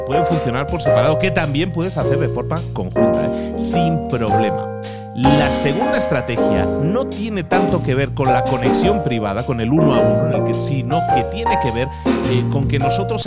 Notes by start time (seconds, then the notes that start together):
Already playing: D#2 G4 C5
0.12 A#4 C5 F5
0.30 snare, closed hi-hat
0.68 kick, open hi-hat
0.86 A#1 G4 C5 D#5, kick, open hi-hat
1.44 closed hi-hat
1.83 open hi-hat
2.00 A#1 C#5, kick, open hi-hat
2.04 F4 G#4
2.56 closed hi-hat
2.96 G3 A#3 C#4 F4 G4 A#4 D#5
3.14 D#2, kick, open hi-hat
3.53 G3 A#3 C#4 G4
3.70 A#4 C#5 F5, closed hi-hat
4.10 open hi-hat
4.27 G#1 G5, kick, open hi-hat
4.32 A#4 C5
4.84 closed hi-hat
5.24 G3 A#3 C4 D#4 C5 D#5 G#5, kick, crash
5.41 D#2
5.81 C5 D#5 G#5
5.98 closed hi-hat
6.37 G#3 C4 D#4 G4 G#4 A#4 D#5
6.55 F2, kick, open hi-hat
7.12 closed hi-hat
7.50 G#3 C4 D4 G4, muted upright bass stroke, snare, open hi-hat
7.68 A#1, kick, open hi-hat
8.25 C5 G5, closed hi-hat
8.29 D5
8.45 snare
8.64 G3 A#3 D4 G4, muted upright bass stroke, snare, open hi-hat
8.82 D#2 A#4 D5 F5, kick, open hi-hat
9.39 closed hi-hat
9.77 G3 A#3 D4 F4 D#5
9.94 A#1 G4 A#4 D#5, kick, open hi-hat
10.34 F4 D5
10.38 G4
10.53 closed hi-hat
10.90 F5, open hi-hat
11.08 D#2 A#4 C#5 G5, kick, open hi-hat
11.46 C#5 G5 A#5
11.66 closed hi-hat
12.05 G3 A#3 C#4 F4, snare, open hi-hat
12.23 A#1, kick, snare, open hi-hat
12.63 kick
12.80 A#4 C#5 F5, closed hi-hat